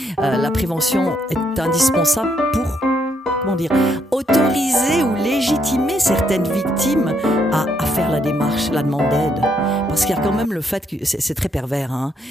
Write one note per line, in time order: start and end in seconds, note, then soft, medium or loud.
0.18 0.26 G3 medium
0.18 0.26 G4 medium
0.18 0.26 G5 medium
0.32 0.57 A3 medium
0.32 0.57 A4 medium
0.32 0.57 A5 medium
0.77 0.85 B3 medium
0.77 0.85 B4 medium
0.77 0.85 B5 medium
0.92 1.00 C4 medium
0.92 1.00 C5 medium
0.92 1.00 C6 medium
1.06 1.23 B3 medium
1.06 1.23 B4 medium
1.06 1.23 B5 medium
1.36 1.52 A3 medium
1.36 1.52 A4 medium
1.36 1.52 A5 medium
1.65 1.73 B3 medium
1.65 1.73 B4 medium
1.65 1.73 B5 medium
1.80 1.88 C4 medium
1.80 1.88 C5 medium
1.80 1.88 C6 medium
1.94 2.10 D4 medium
1.94 2.10 D5 medium
1.94 2.10 D6 medium
2.23 2.31 E4 medium
2.23 2.32 E5 medium
2.23 2.32 E6 medium
2.38 2.62 D4 medium
2.38 2.62 D5 medium
2.38 2.62 D6 medium
2.82 3.06 C4 medium
2.82 3.06 C5 medium
2.82 3.07 C6 medium
3.26 3.50 B3 medium
3.26 3.50 B4 medium
3.26 3.50 B5 medium
3.70 3.86 G2 medium
3.70 3.87 C4 medium
3.70 3.87 D4 medium
3.70 3.86 F#4 medium
4.28 4.45 G2 medium
4.28 4.45 C4 medium
4.28 4.45 D4 medium
4.28 4.45 F#4 medium
4.28 4.43 A4 medium
4.28 4.43 C5 medium
4.28 4.44 E5 loud
4.44 4.72 F#5 medium
4.73 5.29 B4 medium
4.73 5.29 D5 medium
4.73 5.21 G5 medium
4.89 5.14 G1 medium
4.89 5.14 G2 medium
5.18 5.34 B3 soft
5.18 5.35 D4 soft
5.18 5.35 G4 soft
5.32 5.74 E5 medium
5.47 5.72 D2 medium
5.47 5.72 D3 medium
5.77 5.93 B3 soft
5.77 5.93 D4 soft
5.77 5.94 G4 soft
5.77 6.00 F#5 medium
6.06 6.31 G1 medium
6.06 6.31 G2 medium
6.06 6.20 A#4 medium
6.06 6.20 C#5 medium
6.06 6.21 E5 medium
6.21 6.49 D#5 medium
6.36 6.52 G3 soft
6.36 6.53 A#3 soft
6.36 6.53 E4 soft
6.50 6.78 C#5 medium
6.65 6.90 G1 medium
6.65 6.90 G2 medium
6.79 7.03 C5 medium
6.95 7.11 G3 soft
6.95 7.11 A#3 soft
6.95 7.11 E4 soft
7.09 7.24 C#5 medium
7.24 7.49 A1 medium
7.24 7.49 A2 medium
7.24 7.38 D4 medium
7.24 7.38 F#4 medium
7.24 7.38 A4 medium
7.38 7.66 C5 medium
7.53 7.69 F#3 soft
7.53 7.69 A3 soft
7.53 7.69 D4 soft
7.67 7.91 D5 medium
7.82 8.07 D2 medium
7.82 8.07 D3 medium
7.97 8.20 E5 medium
8.12 8.28 F#3 soft
8.12 8.28 A3 soft
8.12 8.28 D4 soft
8.26 8.67 D5 medium
8.40 8.65 A1 medium
8.40 8.65 A2 medium
8.70 8.86 F#3 soft
8.70 8.87 A3 soft
8.70 8.87 D4 medium
8.99 9.24 D2 medium
8.99 9.24 D3 medium
8.99 9.13 A4 medium
8.99 9.13 C5 medium
8.99 9.14 E5 medium
9.13 9.37 F#5 medium
9.29 9.45 F#3 soft
9.29 9.45 A3 soft
9.29 9.45 D4 soft
9.43 9.98 B4 medium
9.43 9.98 D5 medium
9.43 9.90 G5 medium
9.58 9.83 G1 medium
9.58 9.83 G2 medium
9.87 10.03 G3 soft
9.87 10.04 B3 soft
9.87 10.04 D4 medium
10.01 10.36 F#5 medium
10.17 10.41 D2 medium
10.17 10.41 D3 medium